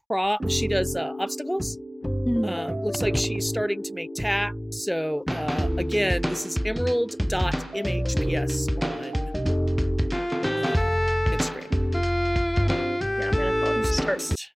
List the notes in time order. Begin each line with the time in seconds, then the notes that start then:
0.40 F1 C4 D4 G4
0.44 A4
1.60 A1
2.03 G1 C4 D4 G4 C5
2.36 E4 C5
2.57 A4 F5
2.68 G#1 G4 E5
2.88 F4 D5
2.99 A1 C#4 E4 G4
3.03 A4
4.18 A1
5.26 A#1, snare
5.48 snare
5.57 D2 C4 E4 F4, kick, closed hi-hat
5.61 A4
5.92 closed hi-hat
6.10 kick, closed hi-hat
6.23 snare, closed hi-hat
6.45 closed hi-hat
6.56 kick, closed hi-hat
6.76 F2, closed hi-hat
6.87 closed hi-hat
7.09 closed hi-hat
7.20 D2, kick, closed hi-hat
7.40 kick, closed hi-hat
7.52 snare, closed hi-hat
7.73 G4 E5
7.85 B1 F4 D5, closed hi-hat
8.05 E4 C5, closed hi-hat
8.14 C2 D4 D#4 G4, kick, closed hi-hat
8.19 A#4
8.37 closed hi-hat
8.49 closed hi-hat
8.68 kick, closed hi-hat
8.81 A4 F5, snare, closed hi-hat
9.03 closed hi-hat
9.13 A#4 G5, kick, closed hi-hat
9.34 C2 G4 D#5, closed hi-hat
9.44 F1 C4 D#4 G4, closed hi-hat
9.49 A4
9.68 closed hi-hat
9.78 kick, closed hi-hat
9.99 kick, closed hi-hat
10.10 F4, snare, closed hi-hat
10.30 C4 A4, snare, closed hi-hat
10.43 A1 D#4 G4 C5, snare, closed hi-hat
10.63 A4 F5, snare, closed hi-hat
10.75 F1 A4, kick, closed hi-hat
11.08 closed hi-hat
11.26 A1, kick, closed hi-hat
11.39 snare, closed hi-hat
11.61 closed hi-hat
11.70 F1 C4 D4 G4 A4, kick, closed hi-hat
11.92 F4, closed hi-hat
12.03 closed hi-hat
12.25 closed hi-hat
12.36 kick, closed hi-hat
12.56 G1, kick, closed hi-hat
12.67 C4 D4 F4 G4 C5, snare, closed hi-hat
13.01 G#1 G4, closed hi-hat
13.22 closed hi-hat
13.31 A1 C#4 E4 G4 A4, kick, closed hi-hat
13.66 closed hi-hat
13.84 C#2, kick, closed hi-hat
13.97 snare, closed hi-hat
14.20 closed hi-hat
14.29 C#2 C4 E4 G4 A4, kick, closed hi-hat